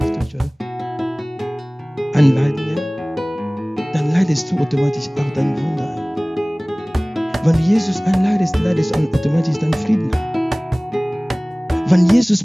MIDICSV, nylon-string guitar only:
0, 0, Header, 1, 3, 480
1, 0, Start_track
1, 0, Tempo, 396563
1, 730, Time_signature, 4, 2, 24, 8
1, 14803, End_track
2, 0, Start_track
2, 0, Title_t, "Nylon-string guitar"
2, 0, Program_c, 0, 24
2, 10, Note_on_c, 0, 64, 59
2, 19, Note_on_c, 0, 68, 94
2, 23, Note_on_c, 0, 59, 55
2, 28, Note_on_c, 0, 56, 49
2, 32, Note_on_c, 0, 52, 45
2, 234, Note_off_c, 0, 52, 0
2, 241, Note_off_c, 0, 56, 0
2, 241, Note_off_c, 0, 64, 0
2, 243, Note_off_c, 0, 59, 0
2, 252, Note_off_c, 0, 68, 0
2, 726, Note_on_c, 0, 47, 71
2, 731, Note_on_c, 0, 66, 89
2, 961, Note_on_c, 0, 64, 84
2, 1182, Note_off_c, 0, 64, 0
2, 1196, Note_on_c, 0, 64, 83
2, 1421, Note_off_c, 0, 66, 0
2, 1435, Note_on_c, 0, 66, 83
2, 1443, Note_off_c, 0, 64, 0
2, 1677, Note_off_c, 0, 47, 0
2, 1683, Note_off_c, 0, 66, 0
2, 1683, Note_on_c, 0, 68, 94
2, 1692, Note_on_c, 0, 47, 67
2, 1918, Note_off_c, 0, 68, 0
2, 1918, Note_on_c, 0, 66, 94
2, 2168, Note_on_c, 0, 51, 45
2, 2384, Note_off_c, 0, 66, 0
2, 2389, Note_on_c, 0, 68, 83
2, 2619, Note_off_c, 0, 51, 0
2, 2621, Note_off_c, 0, 47, 0
2, 2627, Note_on_c, 0, 69, 96
2, 2638, Note_off_c, 0, 68, 0
2, 2641, Note_on_c, 0, 45, 74
2, 2872, Note_on_c, 0, 68, 84
2, 3100, Note_off_c, 0, 69, 0
2, 3114, Note_on_c, 0, 69, 97
2, 3342, Note_off_c, 0, 69, 0
2, 3347, Note_on_c, 0, 73, 97
2, 3601, Note_off_c, 0, 68, 0
2, 3604, Note_on_c, 0, 40, 66
2, 3605, Note_off_c, 0, 45, 0
2, 3832, Note_off_c, 0, 73, 0
2, 3837, Note_on_c, 0, 71, 105
2, 4085, Note_off_c, 0, 40, 0
2, 4090, Note_on_c, 0, 44, 64
2, 4319, Note_on_c, 0, 45, 61
2, 4330, Note_off_c, 0, 44, 0
2, 4556, Note_on_c, 0, 47, 70
2, 4564, Note_off_c, 0, 45, 0
2, 4564, Note_off_c, 0, 71, 0
2, 4570, Note_on_c, 0, 51, 51
2, 4573, Note_on_c, 0, 69, 102
2, 4579, Note_on_c, 0, 63, 50
2, 4584, Note_on_c, 0, 66, 49
2, 4814, Note_off_c, 0, 66, 0
2, 4814, Note_on_c, 0, 68, 95
2, 5043, Note_off_c, 0, 63, 0
2, 5058, Note_on_c, 0, 63, 47
2, 5286, Note_off_c, 0, 68, 0
2, 5291, Note_off_c, 0, 69, 0
2, 5291, Note_on_c, 0, 66, 87
2, 5514, Note_off_c, 0, 47, 0
2, 5529, Note_on_c, 0, 47, 63
2, 5534, Note_on_c, 0, 69, 98
2, 5768, Note_off_c, 0, 66, 0
2, 5773, Note_on_c, 0, 68, 97
2, 5997, Note_off_c, 0, 51, 0
2, 6002, Note_on_c, 0, 49, 59
2, 6236, Note_off_c, 0, 69, 0
2, 6246, Note_on_c, 0, 51, 66
2, 6247, Note_off_c, 0, 49, 0
2, 6255, Note_on_c, 0, 69, 89
2, 6462, Note_off_c, 0, 47, 0
2, 6467, Note_off_c, 0, 63, 0
2, 6481, Note_off_c, 0, 68, 0
2, 6490, Note_off_c, 0, 51, 0
2, 6495, Note_off_c, 0, 69, 0
2, 6495, Note_on_c, 0, 68, 102
2, 6501, Note_on_c, 0, 40, 69
2, 6511, Note_on_c, 0, 56, 49
2, 6521, Note_on_c, 0, 61, 48
2, 6533, Note_on_c, 0, 64, 50
2, 6741, Note_off_c, 0, 64, 0
2, 6745, Note_on_c, 0, 66, 87
2, 6970, Note_off_c, 0, 66, 0
2, 6984, Note_on_c, 0, 66, 90
2, 7215, Note_off_c, 0, 68, 0
2, 7224, Note_on_c, 0, 64, 78
2, 7444, Note_off_c, 0, 40, 0
2, 7458, Note_on_c, 0, 40, 59
2, 7459, Note_off_c, 0, 64, 0
2, 7469, Note_on_c, 0, 68, 94
2, 7691, Note_off_c, 0, 68, 0
2, 7699, Note_off_c, 0, 66, 0
2, 7705, Note_on_c, 0, 68, 93
2, 7978, Note_off_c, 0, 68, 0
2, 7983, Note_on_c, 0, 69, 82
2, 8085, Note_off_c, 0, 69, 0
2, 8090, Note_on_c, 0, 68, 82
2, 8207, Note_on_c, 0, 66, 74
2, 8298, Note_off_c, 0, 68, 0
2, 8312, Note_on_c, 0, 68, 73
2, 8396, Note_off_c, 0, 56, 0
2, 8398, Note_off_c, 0, 61, 0
2, 8410, Note_on_c, 0, 47, 71
2, 8411, Note_off_c, 0, 66, 0
2, 8417, Note_off_c, 0, 40, 0
2, 8418, Note_off_c, 0, 68, 0
2, 8425, Note_on_c, 0, 66, 93
2, 8430, Note_on_c, 0, 57, 49
2, 8438, Note_on_c, 0, 59, 48
2, 8658, Note_off_c, 0, 66, 0
2, 8663, Note_on_c, 0, 64, 88
2, 8885, Note_off_c, 0, 59, 0
2, 8899, Note_on_c, 0, 59, 47
2, 9137, Note_off_c, 0, 64, 0
2, 9142, Note_on_c, 0, 66, 77
2, 9373, Note_off_c, 0, 47, 0
2, 9383, Note_off_c, 0, 66, 0
2, 9383, Note_on_c, 0, 42, 67
2, 9383, Note_on_c, 0, 68, 97
2, 9617, Note_off_c, 0, 68, 0
2, 9626, Note_on_c, 0, 66, 93
2, 9858, Note_off_c, 0, 59, 0
2, 9873, Note_on_c, 0, 59, 48
2, 10093, Note_off_c, 0, 59, 0
2, 10108, Note_on_c, 0, 59, 45
2, 10311, Note_off_c, 0, 42, 0
2, 10338, Note_off_c, 0, 66, 0
2, 10342, Note_off_c, 0, 59, 0
2, 10343, Note_on_c, 0, 69, 102
2, 10349, Note_on_c, 0, 45, 72
2, 10606, Note_on_c, 0, 68, 88
2, 10643, Note_off_c, 0, 57, 0
2, 10819, Note_off_c, 0, 69, 0
2, 10834, Note_on_c, 0, 69, 96
2, 11051, Note_off_c, 0, 69, 0
2, 11056, Note_on_c, 0, 73, 97
2, 11302, Note_off_c, 0, 45, 0
2, 11306, Note_on_c, 0, 40, 71
2, 11311, Note_off_c, 0, 68, 0
2, 11535, Note_off_c, 0, 73, 0
2, 11550, Note_on_c, 0, 69, 95
2, 11780, Note_off_c, 0, 40, 0
2, 11786, Note_on_c, 0, 44, 62
2, 12016, Note_on_c, 0, 45, 65
2, 12021, Note_off_c, 0, 44, 0
2, 12255, Note_off_c, 0, 45, 0
2, 12255, Note_on_c, 0, 47, 72
2, 12262, Note_off_c, 0, 69, 0
2, 12264, Note_on_c, 0, 51, 48
2, 12270, Note_on_c, 0, 66, 99
2, 12518, Note_on_c, 0, 64, 88
2, 12740, Note_off_c, 0, 51, 0
2, 12755, Note_on_c, 0, 51, 49
2, 12975, Note_off_c, 0, 66, 0
2, 12986, Note_off_c, 0, 64, 0
2, 12989, Note_on_c, 0, 66, 81
2, 13201, Note_off_c, 0, 47, 0
2, 13216, Note_on_c, 0, 47, 62
2, 13221, Note_off_c, 0, 66, 0
2, 13234, Note_on_c, 0, 68, 93
2, 13449, Note_off_c, 0, 51, 0
2, 13463, Note_on_c, 0, 51, 48
2, 13703, Note_off_c, 0, 68, 0
2, 13710, Note_on_c, 0, 66, 90
2, 14145, Note_off_c, 0, 47, 0
2, 14148, Note_off_c, 0, 51, 0
2, 14166, Note_on_c, 0, 40, 74
2, 14180, Note_on_c, 0, 64, 83
2, 14181, Note_off_c, 0, 66, 0
2, 14668, Note_on_c, 0, 61, 46
2, 14803, Note_off_c, 0, 40, 0
2, 14803, Note_off_c, 0, 61, 0
2, 14803, Note_off_c, 0, 64, 0
2, 14803, End_track
3, 0, Start_track
3, 0, Title_t, "Muted nylon-string guitar strokes"
3, 248, Note_on_c, 9, 29, 80
3, 369, Note_off_c, 9, 29, 0
3, 14803, End_track
0, 0, End_of_file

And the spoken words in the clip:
auf Deutsch, oder? anleiden, ja, dann leidest du automatisch auch dein Wunder ein. Wenn Jesus einleidest, leidest du automatisch deinen Frieden. Wenn Jesus